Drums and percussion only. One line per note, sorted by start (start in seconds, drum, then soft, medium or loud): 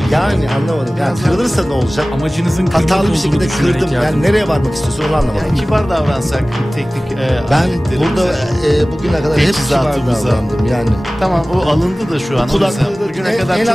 0.02 kick medium
0.02 clap medium
0.12 closed hi-hat medium
0.30 kick loud
0.30 closed hi-hat medium
0.49 clap loud
0.49 closed hi-hat medium
0.68 closed hi-hat medium
0.87 closed hi-hat medium
1.06 closed hi-hat medium
1.25 kick loud
1.25 closed hi-hat medium
1.44 closed hi-hat medium
1.53 kick medium
1.63 closed hi-hat medium
1.81 kick loud
1.81 closed hi-hat medium
2.00 clap loud
2.00 closed hi-hat medium
2.19 closed hi-hat soft
2.29 closed hi-hat medium
2.38 closed hi-hat medium
2.45 kick loud
2.45 closed hi-hat medium
2.51 closed hi-hat soft
2.57 closed hi-hat soft
2.57 open hi-hat medium
2.66 kick medium
2.66 closed hi-hat medium
2.76 kick loud
2.76 closed hi-hat medium
2.95 closed hi-hat medium
3.04 kick medium
3.04 clap medium
3.14 closed hi-hat medium
3.32 kick loud
3.32 closed hi-hat medium
3.51 clap loud
3.51 closed hi-hat medium
3.70 closed hi-hat medium
3.89 closed hi-hat medium
4.08 closed hi-hat medium
4.27 kick loud
4.27 closed hi-hat medium
4.46 closed hi-hat medium
4.55 kick medium
4.65 closed hi-hat medium
4.83 kick loud
4.83 closed hi-hat medium
5.02 clap loud
5.02 closed hi-hat medium
5.21 closed hi-hat medium
5.40 closed hi-hat medium
5.50 kick medium
5.59 cross-stick loud
5.59 open hi-hat medium
5.68 kick medium
5.78 kick loud
5.78 closed hi-hat medium
5.97 closed hi-hat medium
6.06 kick medium
6.06 clap medium
6.15 closed hi-hat medium
6.34 kick loud
6.34 closed hi-hat medium
6.53 clap loud
6.53 closed hi-hat medium
6.72 closed hi-hat medium
6.91 closed hi-hat medium
7.10 closed hi-hat medium
7.29 kick loud
7.29 closed hi-hat medium
7.48 closed hi-hat medium
7.57 kick medium
7.66 closed hi-hat medium
7.85 kick loud
7.85 closed hi-hat medium
8.04 clap loud
8.04 closed hi-hat medium
8.23 closed hi-hat soft
8.33 closed hi-hat medium
8.42 closed hi-hat medium
8.48 kick medium
8.48 closed hi-hat medium
8.55 closed hi-hat soft
8.61 closed hi-hat soft
8.61 open hi-hat medium
8.70 kick medium
8.70 closed hi-hat medium
8.80 kick loud
8.80 closed hi-hat medium
8.99 closed hi-hat medium
9.08 kick medium
9.08 clap medium
9.17 closed hi-hat medium
9.36 kick loud
9.36 closed hi-hat medium
9.55 clap loud
9.55 closed hi-hat medium
9.74 closed hi-hat medium
9.93 closed hi-hat medium
10.12 closed hi-hat medium
10.31 kick loud
10.31 closed hi-hat medium
10.50 closed hi-hat medium
10.59 kick loud
10.68 closed hi-hat medium
10.87 kick loud
10.87 closed hi-hat medium
11.06 clap loud
11.06 closed hi-hat medium
11.25 closed hi-hat medium
11.44 closed hi-hat medium
11.53 kick medium
11.62 cross-stick loud
11.62 open hi-hat medium
11.72 kick medium
11.82 closed hi-hat medium
12.01 closed hi-hat medium
12.19 closed hi-hat medium
12.38 closed hi-hat medium
12.57 closed hi-hat medium
12.76 closed hi-hat medium
12.95 closed hi-hat medium
13.14 closed hi-hat medium
13.33 closed hi-hat medium
13.52 closed hi-hat medium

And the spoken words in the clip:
yok yani anlamadım. Yani Biraz kırılırsa böyle- ne olacak? Amacınızın kırmak Hatalı bir şekilde kırdım. Yani yardımcı nereye varmak istiyorsun onu anlamadım. Yani kibar davransak teknik e, ben burada e, bugüne kadar hep kibar davrandım yani. Tamam o alındı da şu an. Kulaklığı da bugüne en, kadar en çok...